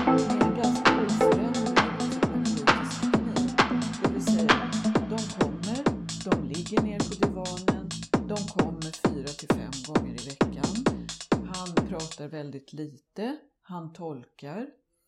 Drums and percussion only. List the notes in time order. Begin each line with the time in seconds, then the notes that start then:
0.18 open hi-hat
0.30 closed hi-hat
0.41 kick, closed hi-hat
0.64 open hi-hat
0.75 closed hi-hat
0.86 kick, clap, closed hi-hat
1.09 open hi-hat
1.21 closed hi-hat
1.32 kick, closed hi-hat
1.55 open hi-hat
1.66 closed hi-hat
1.77 kick, clap, closed hi-hat
2.00 open hi-hat
2.12 closed hi-hat
2.23 kick, closed hi-hat
2.45 open hi-hat
2.57 closed hi-hat
2.68 kick, clap, closed hi-hat
2.91 open hi-hat
3.03 closed hi-hat
3.14 kick, closed hi-hat
3.36 kick, open hi-hat
3.48 closed hi-hat
3.59 kick, clap, closed hi-hat
3.82 open hi-hat
3.93 closed hi-hat
4.04 kick, closed hi-hat
4.27 open hi-hat
4.39 closed hi-hat
4.50 kick, clap, closed hi-hat
4.73 open hi-hat
4.84 closed hi-hat
4.95 kick, closed hi-hat
5.18 open hi-hat
5.30 closed hi-hat
5.41 kick, closed hi-hat
5.63 open hi-hat
5.75 closed hi-hat
5.86 kick, closed hi-hat
6.09 open hi-hat
6.21 closed hi-hat
6.32 kick, closed hi-hat
6.54 open hi-hat
6.66 closed hi-hat
6.77 kick, closed hi-hat
7.00 kick, open hi-hat
7.12 closed hi-hat
7.23 kick, closed hi-hat
7.45 open hi-hat
7.57 closed hi-hat
7.68 kick, closed hi-hat
7.91 open hi-hat
8.03 closed hi-hat
8.14 kick, closed hi-hat
8.36 open hi-hat
8.48 closed hi-hat
8.59 kick, closed hi-hat
8.82 open hi-hat
8.94 closed hi-hat
9.05 kick, closed hi-hat
9.27 open hi-hat
9.39 closed hi-hat
9.50 kick, closed hi-hat
9.73 open hi-hat
9.84 closed hi-hat
9.95 kick, closed hi-hat
10.18 open hi-hat
10.30 closed hi-hat
10.41 kick, closed hi-hat
10.64 kick, open hi-hat
10.75 closed hi-hat
10.86 kick, closed hi-hat
11.09 open hi-hat
11.21 closed hi-hat
11.32 kick, closed hi-hat
11.54 open hi-hat
11.66 closed hi-hat
11.77 kick, closed hi-hat
12.00 open hi-hat
12.11 closed hi-hat